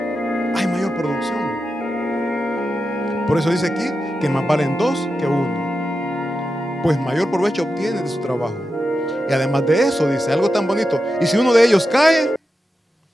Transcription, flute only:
Already playing: D5
0.16 F5
1.03 A#5
1.62 G#5
1.81 F5
2.58 G#5
3.17 A#5
3.37 F#5
4.00 G#5
4.20 A5
4.88 C6
5.10 A#5
7.85 F#4
8.30 G#4
8.72 A#4
9.12 C5
9.52 A#4
9.92 C#5
10.30 C5
10.69 C#5
11.08 D#5
11.48 C#5
11.87 C5
12.26 A4

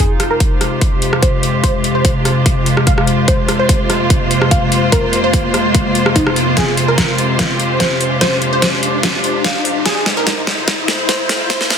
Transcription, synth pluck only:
0.00 G#4
0.31 A#4
1.22 C5
1.63 C5
1.95 C5
2.87 F5
3.28 C5
3.59 C5
4.51 F5
4.92 A#4
5.24 C5
6.16 D#4
6.57 G#4
6.88 A#4
7.80 C5
8.21 C5
8.53 C5
9.44 F5
9.85 G#4
10.17 A#4
11.09 C5
11.50 C5

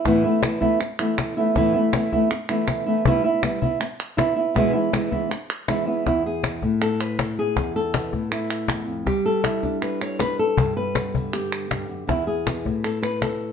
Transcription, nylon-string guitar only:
0.05 E2 A2 E3 A3 B3 E4
0.24 E3 A3 B3 E4
0.42 E3 B3 E4
0.61 E3 A3 B3 E4
0.80 muted nylon-string guitar stroke
0.99 E3 A3 B3 E4
1.37 E3 A3 B3 E4
1.55 E2 A2 E3 A3 B3 E4
1.74 E3 A3 B3 E4
1.93 E3 A3 B3 E4
2.13 E3 A3 B3 E4
2.30 muted nylon-string guitar stroke
2.49 E3 A3 B3 E4
2.86 E3 A3 B3 E4
3.05 G3 B3 E4
3.24 B3 E4
3.42 G3 B3 E4
3.62 B3 E4
3.80 muted nylon-string guitar stroke
4.17 B3 E4
4.36 B3 E4
4.54 E2 B2 E3 G#3 B3 E4
4.73 E3 G#3 B3 E4
4.92 E3 G#3 B3 E4
5.11 E3 G#3 B3 E4
5.31 muted nylon-string guitar stroke
5.68 E3 G#3 B3 E4
5.86 E3 G#3 B3 E4
6.06 E2 E4
6.26 G#4
6.63 A2
6.82 A4
7.01 B4
7.20 A4
7.39 G#4
7.57 E2
7.76 A4
7.95 B3
8.13 A2
8.32 E4
8.69 E2
8.87 F2
9.06 G3 G4
9.26 A4
9.45 E4
9.63 D4
9.82 B4
10.02 C#5
10.21 B4
10.39 A4
10.58 G2
10.77 B4
10.96 B3
11.14 D3
11.33 G4
11.71 G2
11.89 F#2
12.07 E2 E4
12.27 G#4
12.46 B3
12.64 A2
12.84 A4
13.03 B4
13.22 A4

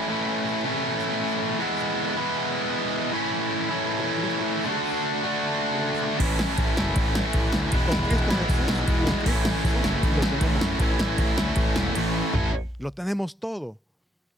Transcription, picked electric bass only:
6.20 A1
6.58 A1
6.78 F#1
6.96 A1
7.34 A1
7.54 D2
7.72 E1
7.92 E1
8.11 E1
8.31 A1
8.49 E1
8.68 B1
8.87 E1
9.26 A1
9.65 A1
9.84 F#1
10.03 A1
10.41 A1
10.61 F#2
10.80 A1
11.00 A1
11.18 A1
11.38 D2
11.57 A1
11.76 E1
11.96 A1
12.34 A1

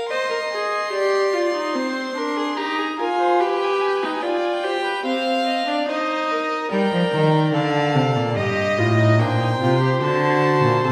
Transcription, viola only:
0.10 C5
0.30 A#4
0.51 G#4
0.92 G4
1.33 F4
1.54 D#4
1.75 C4
2.15 D4
2.57 D#4
2.99 F4
3.40 G4
4.02 D#4
4.23 F4
4.64 G4
5.05 C4
5.67 D4
5.88 D#4
6.71 A#4
7.54 A4
8.37 G4
8.78 F4
8.98 D#4
9.19 D4
9.40 D#4
9.60 F4
9.81 G4
10.01 F#4
10.85 A4

